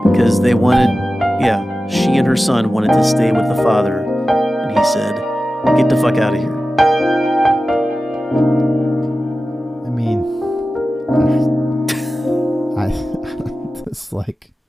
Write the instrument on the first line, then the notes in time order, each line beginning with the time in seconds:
grand piano
0.05 G2 F3 A#3 B3
0.72 G5
1.21 F5
1.43 G5
1.93 F3 G3 A#3
2.86 C3 A#3 A#4 G5
2.90 D#4 D#5
3.35 F5
3.57 G4 A#4 D#5
4.06 A#3 C4
4.28 A#4 D#5 G5
4.76 D5 D#5 A#5
5.64 C3 A#3 D5 D#5 A#5
5.68 D#4
6.79 A#4 D#5 G5
6.98 C4 D#4 F4
7.45 G5
7.68 A#4 D5 F5
8.31 C3 A#3 D4
8.36 D#4
10.06 F4
10.42 G4
10.75 A#4
11.08 C3 A#3 D4
11.13 D#4
12.24 C4 D#4 F4